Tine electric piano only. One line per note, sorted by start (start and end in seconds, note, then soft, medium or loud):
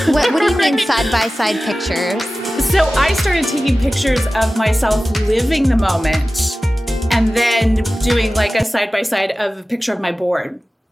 0.00 0.46 A#3 medium
0.00 0.46 F4 medium
0.00 0.46 G4 medium
0.00 0.46 A4 loud
0.48 0.71 A#3 medium
0.48 0.71 F4 medium
0.48 0.71 G4 medium
0.48 0.71 A#4 loud
0.97 1.20 A#3 loud
0.97 1.20 F4 medium
0.97 1.20 G4 medium
0.97 1.21 A4 loud
1.46 1.69 A#3 loud
1.46 1.70 F4 medium
1.46 1.70 G4 medium
1.46 1.70 A4 loud
1.71 1.94 A#3 loud
1.71 1.94 F4 medium
1.71 1.94 G4 medium
1.71 1.94 A4 loud
1.96 2.19 A#3 loud
1.96 2.19 F4 loud
1.96 2.19 G4 loud
1.96 2.19 A4 loud
2.20 2.43 A#3 loud
2.20 2.43 F4 loud
2.20 2.43 G4 loud
2.20 2.43 A4 loud
2.45 2.68 A#3 loud
2.45 2.68 F4 loud
2.45 2.68 G4 loud
2.45 2.68 A4 loud
2.94 3.41 A#3 loud
2.94 3.41 F4 medium
2.94 3.41 G4 medium
2.94 3.41 A4 loud
3.43 4.88 A#3 loud
3.43 4.88 F4 medium
3.43 4.89 G4 medium
3.43 4.89 A#4 loud
4.91 5.05 A#3 loud
4.91 5.05 F4 medium
4.91 5.05 G4 medium
4.91 5.05 A4 loud
5.40 6.85 A#3 medium
5.40 6.85 F4 medium
5.40 6.85 G4 medium
5.40 6.85 A4 medium
6.87 7.34 A#3 loud
6.87 7.34 F4 medium
6.87 7.34 G4 medium
6.87 7.34 A4 loud
7.36 8.63 A#3 loud
7.36 8.63 F4 medium
7.36 8.63 G4 medium
7.36 8.63 A#4 loud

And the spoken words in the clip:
What, what do you mean side by side pictures? So I started taking pictures of myself living the moment and then doing like a side by side of a picture of my board.